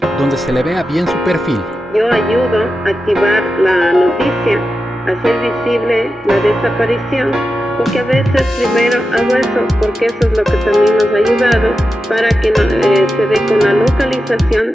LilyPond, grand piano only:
<<
  \new Staff \with { instrumentName = "Grand piano" } { \time 4/4 \key f \minor \tempo 4 = 115 << { r1 | r2. bes''16 <c'' aes''>16 <aes' f''>16 <ees' c''>16~ | <ees' c''>16 r2. r8. | r1 |
<f' c''>8 aes'4 <bes g'>8 <aes f'>4. r8 | <f' c''>8 <c' aes'>4 <bes g'>8 f'4. r8 | <f' c''>8 <c' aes'>4 <bes g'>8 f'4. r8 | } \\ { <c' f' aes' c''>2 <c' f' aes' bes'>2 | <c' f' aes' ees''>2 <c' f' aes' bes'>2 | <des' f' bes' c''>2 <des' f' bes' ees''>2 | <des' f' bes' c''>2 <des' f' bes' des''>2 |
r1 | r1 | r1 | } >> }
  \new Staff \with { instrumentName = "Grand piano" } { \clef bass \time 4/4 \key f \minor <f,, f,>1 | <f,, f,>1 | <bes,, bes,>1 | <bes,, bes,>1 |
r8 <f aes c'>8 r2. | <f aes c'>2 <f aes c'>8 r4. | <des bes c'>4. r8 <des bes c'>8 r4. | }
>>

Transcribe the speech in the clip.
donde se le vea bien su perfil. Yo ayudo a activar la noticia hacer visible la desaparición, porque a veces primero hago eso, porque eso es lo que también nos ha ayudado para que eh, se dé con la localización